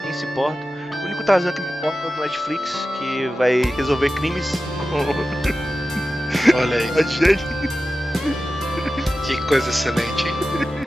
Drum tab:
HH |--------|xxxxxxxx|xxxxxxxx|
SD |--------|--o---o-|--o---o-|
BD |--------|o---o---|o---o---|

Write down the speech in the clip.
Quem se importa? O único Tarzan que me importa é o do Netflix, que vai resolver crimes com Olha aí. a Jane. Que coisa excelente, hein?